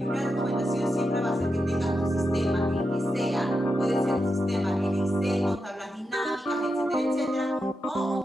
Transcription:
tonewheel organ
0.00 C3 G3 A#3
0.05 D4 D#4
0.10 F4
1.40 F2 C3 G#3 D#4
1.45 G4
2.79 C3 G3 A#3 D4 D#4 F4
3.48 A#3 C4 D#4 F4 G4
4.16 G2 G3 B3 D4 F4
4.73 G3 B3 D4
6.13 G4 A#4
6.25 D#4 G4
6.46 D4 F4
6.93 C4 D#4
7.27 C4 D#4
7.61 G3 C4
7.84 C4 D#4
7.95 G3 C4

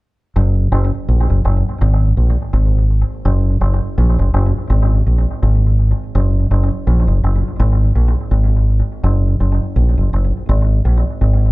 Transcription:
fingered electric bass
0.36 F#1
0.72 F#1
1.08 A#1
1.30 F#1
1.45 F#1
1.81 G#1
2.17 A#1
2.53 G#1
3.25 F#1
3.61 F#1
3.98 A#1
4.19 F#1
4.34 F#1
4.70 G#1
5.07 A#1
5.43 G#1
6.15 F#1
6.51 F#1
6.87 A#1
7.08 F#1
7.24 F#1
7.60 G#1
7.95 A#1
8.31 G#1
9.04 F#1
9.40 F#1
9.76 A#1
9.98 F#1
10.13 F#1
10.49 G#1
10.85 A#1
11.21 G#1

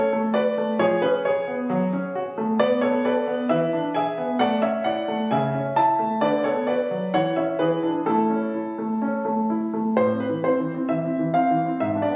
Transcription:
grand piano
Already playing: C#4 A4 C#5
0.13 A3
0.34 F#4 B4 D5
0.58 A3
0.79 F3 G#4 C#5
1.02 C#4 G#4 B4
1.25 G#4 C#5
1.47 B3
1.70 F#3
1.93 C#4
2.15 F#4
2.38 A3
2.60 B3 B4 D5
2.81 B3 A4 C#5
3.05 A4 B4 D5
3.27 B3
3.49 E3 B4 E5
3.73 D4
3.94 G#4 E5 G#5
4.18 B3
4.39 A3 D5 F#5
4.62 C#4 C#5 E5
4.84 E4 D5 F#5
5.08 A3
5.31 C#3 E5 G#5
5.54 C#4
5.76 E4 E5 A5
5.99 A3
6.21 D3 B4 D5
6.44 B3 A4 C#5
6.67 F#4 B4 D5
6.91 F#3
7.14 E3 C#5 F#5
7.36 C#4 E4 C#5 E5
7.59 E3 G#4 B4
7.83 D4 E4
8.06 A3 E4 A4
8.30 C#4
8.54 E4
8.78 A3
9.02 C#4
9.25 A3
9.50 E4
9.73 A3
9.97 A2 C5
10.12 C4
10.20 B4
10.29 E3
10.44 C4 C5
10.60 E3
10.74 C4
10.89 E3 E5
11.04 C4
11.19 E3
11.34 C4 F5
11.50 E3
11.65 C4
11.80 G#2 E5
11.95 D4
12.02 D5
12.10 B3

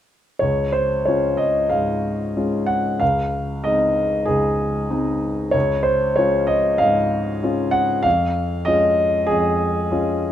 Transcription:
grand piano
0.39 C#2 C#5
0.72 C5
1.05 G#3 C#4 F4 C#5
1.37 D#5
1.70 G#2 F5
2.37 G#3 C#4 F4
2.66 F#5
3.00 C#2 F5
3.64 G#3 C4 D#4 D#5
4.26 C#2 G#4
4.90 G#3 C4 D#4
5.51 C#2 C#5
5.83 C5
6.16 G#3 C#4 F4 C#5
6.47 D#5
6.78 G#2 F5
7.43 G#3 C#4 F4
7.71 F#5
8.03 F2 F5
8.65 G#3 C#4 F4 D#5
9.27 F2 G#4
9.91 G#3 C#4 F4

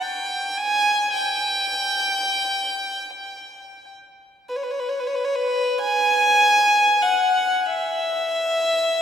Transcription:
violin
0.02 G5
0.58 G#5
1.13 G5
4.49 B4
4.56 C#5
4.63 B4
4.71 C#5
4.79 B4
4.89 C#5
4.99 B4
5.07 C#5
5.15 B4
5.25 C#5
5.35 B4
5.78 G#5
7.02 F#5
7.66 E5

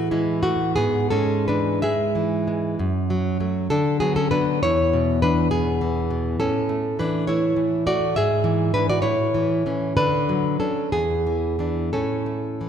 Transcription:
nylon-string guitar
Already playing: A2 E3
0.11 E3 G#3 E4
0.43 A3 F#4
0.76 G#2 B3 G#4
1.10 G#3 C#4 A4
1.48 E3 D4 B4
1.82 G#3 G#4 E5
2.15 E3
2.47 G#3
2.79 F#2
3.10 F#3
3.40 F#3 A3
3.70 D3 D4 A4
4.00 F#3 B3 G#4
4.16 C#4 A4
4.31 F#3 B3 D4 B4
4.63 E2 E4 C#5
4.94 B2
5.22 E3 D4 B4
5.51 B2 B3 G#4
5.81 E3
6.10 B2
6.40 A2 C#4 A4
6.69 A3
6.99 E3 D4 B4
7.27 A3 E4 C#5
7.57 E3
7.86 A3 F#4 D5
8.16 G#2 G#4 E5
8.44 E3
8.74 E3 D4 B4
8.89 F#4 D5
9.02 A2 E4 C#5
9.35 E3
9.66 E3 C#4
9.97 D3 D4 B4
10.29 F#3
10.60 F#3 C#4 D4 A4
10.92 E2 B3 G#4
11.27 E3
11.59 E3 D4
11.93 A2 C#4 A4
12.26 A3
12.61 E3

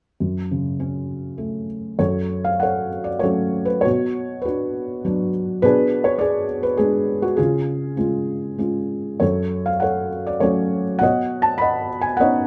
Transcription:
felt piano
0.20 F#2
0.51 C#3
0.80 C#4
1.38 A3
1.99 F#2 F#4 A4 C#5
2.44 F5
2.60 A4 C#5 F#5
3.04 D5
3.19 F#3 A3 F#4 A4 C#5
3.24 C#4
3.65 B4
3.81 C#5
3.85 B2 F#4
4.42 D4 F#4 B4
5.05 F#3 B3 D4
5.62 B2 D4 G#4 B4
6.04 C#5
6.19 G#4 B4 D5
6.63 B4
6.77 G#3 B3 D4 G#4
7.22 F#4
7.37 C#3 C#4 F4 G#4
7.97 G#3 C#4 F4
8.58 G#3 C#4 F4
9.20 F#2 F#4 A4 C#5
9.66 F5
9.80 A4 C#5 F#5
10.27 D5
10.40 F#3 A3 C#4 F#4 A4 C#5
10.99 B2 C#5 F#5
11.03 D#5
11.42 A5
11.58 D#5 F#5 B5
12.01 G#5
12.17 B3 C#4 C#5 D#5 F#5
12.21 D#4

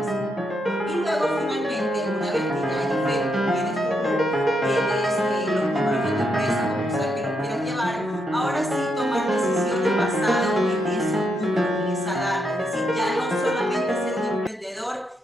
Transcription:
grand piano
0.07 G3 D#5
0.37 F3 C#5
0.50 C5
0.65 G3 A#4
0.80 G#4
0.94 G4
1.09 G#4
1.22 D#3 A#4
1.37 G#4
1.51 G4
1.65 C#5
1.79 G#3 C5
2.06 G3
2.20 F3
2.34 D#3 A#4
2.49 C#3
2.63 C3 G#4
2.77 C#3
2.90 D#3 C5
3.05 C#3
3.20 C3
3.34 G3
3.47 F3 F5
3.76 D#5
3.91 C#5
4.04 D#3 C5
4.19 A#4
4.33 C#3 G#4
4.47 A#4
4.62 C3 C5
4.76 A#4
4.90 G#4
5.04 D#5
5.18 G#3 C5
5.47 F#3 D#5
5.61 D#3
5.76 C#3 F5
5.91 C3
6.04 G#2
6.19 A#2
6.34 C3 D#5
6.48 A#2
6.63 G#2
6.79 D#3
6.93 C#3 C#5
7.24 C3
7.39 C#3
7.54 D#3
7.83 F3
7.98 F#3
8.13 F3
8.27 D#3
8.41 C#3
8.57 D#3
8.71 C#4 G#4
9.00 C4
9.14 A#3
9.28 G#3 C5
9.43 F#3
9.56 F3
9.72 F#3
9.85 G3 A#4
9.99 F3
10.13 D#3 C5
10.28 A#3
10.42 G#3
10.56 F#3
10.85 F3
10.99 D#3
11.14 G#3
11.43 F#3
11.56 F3 C#5
12.15 C3 F5
12.45 D#5
12.59 C#5
12.73 D#3 C5
12.88 A#4
13.02 G#4
13.16 A#4
13.31 F3 C5
13.46 A#4
13.60 F#3 G#4
13.74 D#5
13.88 A#3 C#5
14.17 G#3
14.31 F#3

